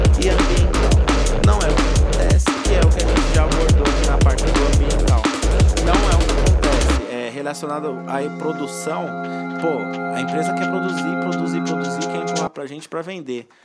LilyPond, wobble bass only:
\new Staff \with { instrumentName = "Wobble bass" } { \clef bass \time 4/4 \key f \minor \tempo 4 = 173 aes,,4 ees,,4 aes,,2 | f,,4 f,,4. r4 aes,,8~ | aes,,4 ees,,4. f,,8 g,,4 | f,,4 f,,4. r4 aes,,8~ |
aes,,4 f,,2~ f,,8 c,8 | r1 | r1 | r1 |
r1 | }